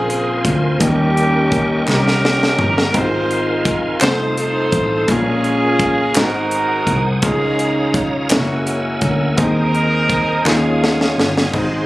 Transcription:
Already playing: fingered electric bass A#1, grand piano C#3 G#3 A#3 C4 F4 A#4, horn section C4 F4 G#4, tonewheel organ A#4 C5 G#5 C6
0.10 closed hi-hat
0.45 fingered electric bass D2, kick, closed hi-hat
0.80 fingered electric bass D#2, grand piano D#3 G3 A#3 C#4 D#4 A#4, horn section A#3 C#4 G4, tonewheel organ D#5 G5 C#6, kick, closed hi-hat
1.17 closed hi-hat
1.52 kick, closed hi-hat
1.88 fingered electric bass C2, horn section C#4 G4 A#4, snare, clap
2.08 snare
2.25 snare
2.43 snare
2.58 fingered electric bass G1, floor tom
2.78 snare
2.93 fingered electric bass G#1, grand piano G#2 G#3 C4 D#4 F4 A#4, horn section D#4 F4 C5, tonewheel organ F5 G#5 C6, kick, closed hi-hat
3.31 closed hi-hat
3.65 kick, closed hi-hat
4.00 fingered electric bass F1, grand piano G3 C4 D#4 F4 C5, horn section D#4 A4 C5, tonewheel organ C5 A5 D#6, snare, clap, closed hi-hat
4.07 grand piano A3
4.37 horn section D#4 A4 C5, closed hi-hat
4.72 fingered electric bass A1, kick, closed hi-hat
5.07 fingered electric bass A#1, grand piano A#2 G#3 A#3 C#4 F4 A#4, horn section C#4 F4 G#4, tonewheel organ A#4 F5 G#5 C#6, kick, closed hi-hat
5.44 closed hi-hat
5.79 kick, closed hi-hat
6.14 fingered electric bass G#1, grand piano G#2 G#3 C4 D#4 F#4 C5, horn section D#4 F#4 A#4, tonewheel organ C5 F#5 D#6, snare, clap, closed hi-hat
6.51 closed hi-hat
6.87 fingered electric bass C2, kick, closed hi-hat
7.22 fingered electric bass C#2, grand piano C#3 G#3 C#4 D#4 F4 A#4, horn section D#4 F4 G#4, tonewheel organ C#5 F5 A#5, kick, closed hi-hat
7.59 closed hi-hat
7.94 kick, closed hi-hat
8.29 fingered electric bass F#1, grand piano G#3 C#4 E4 F#4 A#4, horn section A#3 C#4 F#4, tonewheel organ A#4 F#5 G#5 E6, snare, clap, closed hi-hat
8.67 closed hi-hat
9.01 fingered electric bass D2, kick, closed hi-hat
9.37 fingered electric bass D#2, grand piano D#3 C4 D#4 G#4, horn section D#4 A#4, tonewheel organ C5 D#5 D#6, kick, closed hi-hat
9.75 closed hi-hat
10.10 kick, closed hi-hat
10.45 fingered electric bass D#2, grand piano D#3 G#3 C#4 D#4 F4 A#4, horn section C#4 F4 G#4, tonewheel organ C#5 F5 D#6, snare, clap
10.84 snare
11.01 snare
11.18 fingered electric bass G1, snare
11.37 snare
11.52 fingered electric bass G#1, grand piano G#2 G#3 C4 D#4 C5, tonewheel organ G#4 C5 D#5 C6, kick, crash

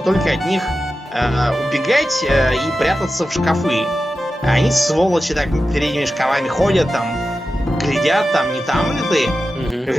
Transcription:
Already playing: violin section A5
0.14 upright bass A1, grand piano A1 A2 D3 F#3 A3 F#4, bandoneon D5
0.40 bandoneon F#5
0.67 upright bass D2, grand piano D2 D3
1.21 upright bass C2, grand piano C2 C3 G3 A#3 E4, violin section C6
1.51 bandoneon D5
2.03 bandoneon C5
2.28 grand piano G1 G2 C3 G3 A#3 E4, upright bass G1, bandoneon D5
2.56 bandoneon E5
2.82 grand piano C2 C3, upright bass C2
3.35 grand piano F2 D3 F3 A3 C4 F4, upright bass F2, violin section A5
3.64 bandoneon D5
4.18 bandoneon C5
4.31 bandoneon D5
4.42 upright bass C2, grand piano C2 C3 D3 A3 C4 F4, bandoneon D5
4.97 upright bass F2, grand piano F2 F3
5.31 upright bass G1, grand piano G1
5.38 upright bass G#1, grand piano G#1
5.45 upright bass A1, grand piano A1
5.51 upright bass A#1, grand piano A#1 A#2 D3 A3 A#3 F4, violin section A#5
5.81 bandoneon D5
5.87 bandoneon C5
5.95 bandoneon D5
6.35 bandoneon C5
6.59 upright bass F1, grand piano F1 F2 D3 A3 A#3 F4, bandoneon D5
6.88 bandoneon F5
7.13 upright bass A#1, grand piano A#1 A#2
7.46 upright bass F#1, grand piano F#1
7.53 upright bass G1, grand piano G1
7.60 upright bass G#1, grand piano G#1
7.66 upright bass A1, grand piano A1 A2 D3 A3 C4 F4, violin section C6
7.95 bandoneon D5
8.21 violin section D6
8.49 bandoneon C5
8.73 grand piano A1 A2 D3 A3 C4 F4, upright bass A1, bandoneon D5
9.02 bandoneon C5
9.26 grand piano A1 A2, upright bass A1
9.60 upright bass A1, grand piano A1
9.66 upright bass A#1, grand piano A#1

